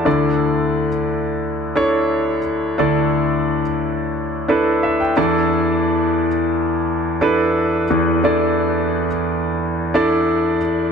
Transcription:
<<
  \new Staff \with { instrumentName = "Grand piano" } { \time 4/4 \key a \mixolydian \tempo 4 = 88 << { r1 | r2. e''16 g''16 a''8 | r1 | r1 | } \\ { <d' e' a' d''>4 r4. <d' e' a' cis''>4 r8 | <d' e' a' d''>4 r4. <d' e' a' b'>4 <d' e' a' d''>8~ | <d' e' a' d''>4 r4. <d' e' a' b'>4 r8 | <d' e' a' d''>4 r4. <d' e' a' d''>4 r8 | } >> }
  \new Staff \with { instrumentName = "Grand piano" } { \clef bass \time 4/4 \key a \mixolydian <d, d>1 | <d, d>2.~ <d, d>8 <e, e>8~ | <e, e>2.~ <e, e>8 <e, e>8~ | <e, e>2.~ <e, e>8 r8 | }
>>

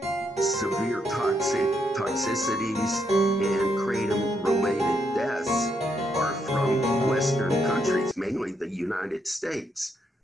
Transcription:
<<
  \new Staff \with { instrumentName = "Harpsichord" } { \time 4/4 \key f \phrygian \tempo 4 = 88 << { f''8 bes'16 c''16 bes'8 aes'16 g'16 f'16 g'16 aes'8 bes'16 c''16 des''8 | bes'16 c''16 des''8 bes'16 c''8 bes'16 aes'8 g'16 f'16 aes'4 | des''8 ees''8 des''8 c''8 bes'4 aes'4 | } \\ { f'8 g'8 f'8 ees'8 des'4 c'4 | bes8 g4. aes8 bes8 c'4 | f'2 des'4 bes4 | } >> }
  \new Staff \with { instrumentName = "Harpsichord" } { \clef bass \time 4/4 \key f \phrygian r1 | r1 | bes8 ees16 f16 ees8 des16 c16 bes,16 c16 des8 ees16 f16 ges8 | }
>>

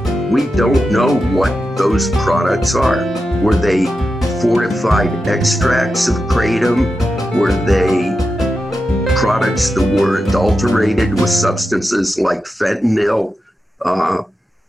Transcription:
<<
  \new Staff \with { instrumentName = "Alto saxophone" } { \time 4/4 \key f \major \tempo 4 = 86 f'8 a'8 b'8 a'8 g'8 bes'8 g'8 f'8 | e'8 f'8 r8 g'8 f'4 g'8 f'8 | e'8 g'4 a'8 bes'16 g'16 a'8 g'8 f'8 | e'16 g'16 bes'8 c''8 a'16 b'4~ b'16 r4 |
f'8 r2. r8 | }
  \new Staff \with { instrumentName = "Nylon-string guitar" } { \time 4/4 \key f \major << { <g b f'>8. <g b f'>8 <g b f'>8 <g bes e'>4 <g bes e'>8 <g bes e'>8. | <a c'>8. <e a c'>8 <a c'>8. <e a c'>16 r16 <a c'>8 r16 <e a c'>8. | <a c'>8. <e a c'>8. <e a c'>8 <f a d'>16 r16 <f a d'>8 r16 <f a d'>8. | <g c' e'>8 r16 <g c' e'>8. <g c' e'>8 <f b d'>8 <f b d'>8 r16 <f b d'>8 <a c'>16~ |
<a c'>8. r2. r16 | } \\ { d4 d4 c4 g,4 | f,4 c4 f,4 c4 | f,4 c4 bes,4 f,4 | c4 g,4 g,4 d4 |
<f, a c'>8 r2. r8 | } >> }
  \new Staff \with { instrumentName = "Nylon-string guitar" } { \clef bass \time 4/4 \key f \major d4 d8. b,16 c8. g16 c4 | f4 f8. c16 f8. c16 f8 d16 e16 | f4 f8. f16 bes,8. bes,16 bes,4 | c4 c8. c16 g,8. g,16 g,4 |
f,8 r2. r8 | }
  \new DrumStaff \with { instrumentName = "Drums" } \drummode { \time 4/4 <hh bd ss>8 <hh ss>16 bd16 <hh bd ss>8 <hh ss>16 bd16 <hh bd ss>16 hh16 <hh ss>16 <hh bd>16 <hh bd ss>8 hh16 <bd ss>16 | <hh bd ss>8 <hh ss>16 <hh bd>16 <hh bd ss>8 <hh ss>16 <hh bd>16 <bd sn>8 tommh16 tommh16 <bd toml>8 tomfh16 tomfh16 | <hh bd ss>8 <hh ss>16 bd16 <hh bd ss>8 <hh ss>16 bd16 <hh bd ss>16 <hh ss>16 hh16 <bd ss>16 <hh bd>16 ss16 hh16 <bd ss>16 | <hh bd ss>8 <hh ss>16 bd16 <hh bd ss>16 hh16 <hh ss>16 bd16 <hh bd ss>16 <hh ss>16 hh16 <hh bd ss>16 <hh bd>16 <hh ss>16 hh16 <bd ss>16 |
<cymc sn tomfh>4 r4 r4 r4 | }
>>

